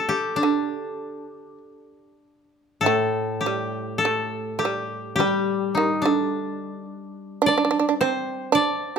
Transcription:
0, 0, Header, 1, 4, 480
1, 0, Start_track
1, 0, Tempo, 1167315
1, 180, Time_signature, 2, 2, 24, 8
1, 667, Tempo, 1207243
1, 1627, Tempo, 1162791
1, 2107, Tempo, 1111111
1, 3742, End_track
2, 0, Start_track
2, 0, Title_t, "Koto"
2, 0, Program_c, 0, 107
2, 0, Note_on_c, 0, 69, 64
2, 36, Note_on_c, 0, 67, 74
2, 149, Note_on_c, 0, 62, 67
2, 762, Note_off_c, 0, 69, 0
2, 868, Note_off_c, 0, 67, 0
2, 1130, Note_off_c, 0, 62, 0
2, 1139, Note_on_c, 0, 69, 83
2, 1376, Note_on_c, 0, 67, 69
2, 1604, Note_off_c, 0, 69, 0
2, 1605, Note_on_c, 0, 69, 71
2, 1853, Note_off_c, 0, 67, 0
2, 1855, Note_on_c, 0, 67, 70
2, 2087, Note_off_c, 0, 67, 0
2, 2089, Note_on_c, 0, 67, 78
2, 2343, Note_on_c, 0, 63, 59
2, 2403, Note_off_c, 0, 69, 0
2, 2460, Note_on_c, 0, 62, 57
2, 2486, Note_off_c, 0, 63, 0
2, 2970, Note_off_c, 0, 67, 0
2, 3085, Note_on_c, 0, 74, 88
2, 3320, Note_on_c, 0, 72, 82
2, 3508, Note_off_c, 0, 62, 0
2, 3552, Note_off_c, 0, 74, 0
2, 3554, Note_on_c, 0, 74, 81
2, 3742, Note_off_c, 0, 72, 0
2, 3742, Note_off_c, 0, 74, 0
2, 3742, End_track
3, 0, Start_track
3, 0, Title_t, "Shamisen"
3, 0, Program_c, 1, 106
3, 0, Note_on_c, 1, 57, 76
3, 164, Note_off_c, 1, 57, 0
3, 177, Note_on_c, 1, 50, 59
3, 648, Note_off_c, 1, 50, 0
3, 1160, Note_on_c, 1, 57, 69
3, 1377, Note_off_c, 1, 57, 0
3, 1399, Note_on_c, 1, 55, 59
3, 1616, Note_off_c, 1, 55, 0
3, 1633, Note_on_c, 1, 57, 63
3, 1830, Note_off_c, 1, 57, 0
3, 1855, Note_on_c, 1, 57, 48
3, 1877, Note_off_c, 1, 57, 0
3, 1880, Note_on_c, 1, 55, 60
3, 2095, Note_off_c, 1, 55, 0
3, 2107, Note_on_c, 1, 55, 66
3, 2333, Note_off_c, 1, 55, 0
3, 2356, Note_on_c, 1, 51, 58
3, 2466, Note_off_c, 1, 51, 0
3, 2477, Note_on_c, 1, 50, 57
3, 2819, Note_off_c, 1, 50, 0
3, 3065, Note_on_c, 1, 62, 76
3, 3088, Note_off_c, 1, 62, 0
3, 3094, Note_on_c, 1, 62, 55
3, 3124, Note_off_c, 1, 62, 0
3, 3134, Note_on_c, 1, 62, 65
3, 3159, Note_off_c, 1, 62, 0
3, 3164, Note_on_c, 1, 62, 55
3, 3185, Note_off_c, 1, 62, 0
3, 3190, Note_on_c, 1, 62, 64
3, 3217, Note_off_c, 1, 62, 0
3, 3228, Note_on_c, 1, 62, 56
3, 3252, Note_off_c, 1, 62, 0
3, 3268, Note_on_c, 1, 62, 64
3, 3287, Note_off_c, 1, 62, 0
3, 3322, Note_on_c, 1, 60, 72
3, 3536, Note_off_c, 1, 60, 0
3, 3542, Note_on_c, 1, 62, 74
3, 3731, Note_off_c, 1, 62, 0
3, 3742, End_track
4, 0, Start_track
4, 0, Title_t, "Koto"
4, 0, Program_c, 2, 107
4, 1145, Note_on_c, 2, 45, 43
4, 2102, Note_on_c, 2, 55, 50
4, 2541, Note_off_c, 2, 45, 0
4, 3541, Note_off_c, 2, 55, 0
4, 3742, End_track
0, 0, End_of_file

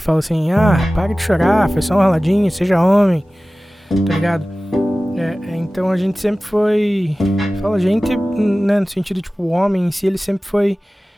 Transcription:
0, 0, Header, 1, 2, 480
1, 0, Start_track
1, 0, Key_signature, 1, "minor"
1, 0, Tempo, 842697
1, 323, Time_signature, 4, 2, 24, 8
1, 1759, Tempo, 821918
1, 5009, End_track
2, 0, Start_track
2, 0, Title_t, "Felt piano"
2, 0, Program_c, 0, 0
2, 321, Note_on_c, 0, 40, 27
2, 434, Control_c, 0, 64, 127
2, 790, Note_off_c, 0, 40, 0
2, 802, Note_on_c, 0, 59, 20
2, 806, Note_on_c, 0, 62, 20
2, 811, Note_on_c, 0, 67, 22
2, 2216, Note_off_c, 0, 59, 0
2, 2218, Note_off_c, 0, 62, 0
2, 2220, Note_off_c, 0, 67, 0
2, 2237, Note_on_c, 0, 43, 28
2, 2250, Control_c, 0, 64, 0
2, 2342, Control_c, 0, 64, 127
2, 2703, Note_off_c, 0, 43, 0
2, 2715, Note_on_c, 0, 59, 22
2, 2719, Note_on_c, 0, 62, 23
2, 2721, Note_on_c, 0, 67, 24
2, 4136, Note_off_c, 0, 59, 0
2, 4138, Note_off_c, 0, 62, 0
2, 4139, Note_off_c, 0, 67, 0
2, 4160, Note_on_c, 0, 43, 34
2, 4171, Control_c, 0, 64, 0
2, 4257, Control_c, 0, 64, 127
2, 4623, Note_off_c, 0, 43, 0
2, 4643, Note_on_c, 0, 62, 27
2, 4644, Note_on_c, 0, 59, 27
2, 4646, Note_on_c, 0, 64, 30
2, 5009, Note_off_c, 0, 59, 0
2, 5009, Note_off_c, 0, 62, 0
2, 5009, Note_off_c, 0, 64, 0
2, 5009, End_track
0, 0, End_of_file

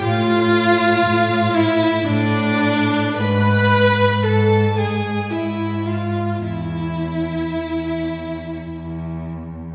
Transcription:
0, 0, Header, 1, 5, 480
1, 0, Start_track
1, 0, Tempo, 1006711
1, 20, Time_signature, 3, 2, 24, 8
1, 980, Tempo, 1115242
1, 1460, Tempo, 1065719
1, 2420, Tempo, 1127820
1, 4311, End_track
2, 0, Start_track
2, 0, Title_t, "Violin"
2, 0, Program_c, 0, 40
2, 23, Note_on_c, 0, 77, 127
2, 740, Note_on_c, 0, 76, 123
2, 747, Note_off_c, 0, 77, 0
2, 982, Note_on_c, 0, 74, 125
2, 989, Note_off_c, 0, 76, 0
2, 1458, Note_off_c, 0, 74, 0
2, 1460, Note_on_c, 0, 83, 124
2, 1943, Note_on_c, 0, 81, 111
2, 1950, Note_off_c, 0, 83, 0
2, 2183, Note_on_c, 0, 80, 105
2, 2190, Note_off_c, 0, 81, 0
2, 2425, Note_on_c, 0, 76, 89
2, 2432, Note_off_c, 0, 80, 0
2, 2660, Note_on_c, 0, 77, 80
2, 2666, Note_off_c, 0, 76, 0
2, 2896, Note_off_c, 0, 77, 0
2, 2901, Note_on_c, 0, 76, 87
2, 4088, Note_off_c, 0, 76, 0
2, 4311, End_track
3, 0, Start_track
3, 0, Title_t, "Viola"
3, 0, Program_c, 1, 41
3, 10, Note_on_c, 1, 65, 127
3, 734, Note_on_c, 1, 64, 115
3, 741, Note_off_c, 1, 65, 0
3, 974, Note_on_c, 1, 62, 107
3, 981, Note_off_c, 1, 64, 0
3, 1454, Note_off_c, 1, 62, 0
3, 1457, Note_on_c, 1, 71, 127
3, 1937, Note_on_c, 1, 69, 99
3, 1944, Note_off_c, 1, 71, 0
3, 2187, Note_on_c, 1, 68, 93
3, 2194, Note_off_c, 1, 69, 0
3, 2420, Note_on_c, 1, 64, 80
3, 2427, Note_off_c, 1, 68, 0
3, 2656, Note_on_c, 1, 65, 79
3, 2662, Note_off_c, 1, 64, 0
3, 2896, Note_on_c, 1, 64, 86
3, 2903, Note_off_c, 1, 65, 0
3, 4103, Note_off_c, 1, 64, 0
3, 4311, End_track
4, 0, Start_track
4, 0, Title_t, "Violin"
4, 0, Program_c, 2, 40
4, 22, Note_on_c, 2, 65, 119
4, 747, Note_on_c, 2, 64, 94
4, 754, Note_off_c, 2, 65, 0
4, 992, Note_on_c, 2, 62, 114
4, 999, Note_off_c, 2, 64, 0
4, 1475, Note_on_c, 2, 71, 113
4, 1482, Note_off_c, 2, 62, 0
4, 1946, Note_off_c, 2, 71, 0
4, 1950, Note_on_c, 2, 69, 101
4, 2181, Note_off_c, 2, 69, 0
4, 2183, Note_on_c, 2, 68, 83
4, 2429, Note_on_c, 2, 64, 82
4, 2435, Note_off_c, 2, 68, 0
4, 2663, Note_on_c, 2, 65, 71
4, 2669, Note_off_c, 2, 64, 0
4, 2902, Note_on_c, 2, 64, 76
4, 2909, Note_off_c, 2, 65, 0
4, 4106, Note_off_c, 2, 64, 0
4, 4311, End_track
5, 0, Start_track
5, 0, Title_t, "Cello"
5, 0, Program_c, 3, 42
5, 22, Note_on_c, 3, 45, 100
5, 447, Note_off_c, 3, 45, 0
5, 505, Note_on_c, 3, 45, 91
5, 924, Note_off_c, 3, 45, 0
5, 982, Note_on_c, 3, 45, 107
5, 1405, Note_off_c, 3, 45, 0
5, 1461, Note_on_c, 3, 44, 93
5, 1882, Note_off_c, 3, 44, 0
5, 1941, Note_on_c, 3, 44, 85
5, 2365, Note_off_c, 3, 44, 0
5, 2425, Note_on_c, 3, 44, 74
5, 2837, Note_off_c, 3, 44, 0
5, 2896, Note_on_c, 3, 40, 71
5, 3323, Note_off_c, 3, 40, 0
5, 3383, Note_on_c, 3, 40, 55
5, 3805, Note_off_c, 3, 40, 0
5, 3861, Note_on_c, 3, 40, 66
5, 4285, Note_off_c, 3, 40, 0
5, 4311, End_track
0, 0, End_of_file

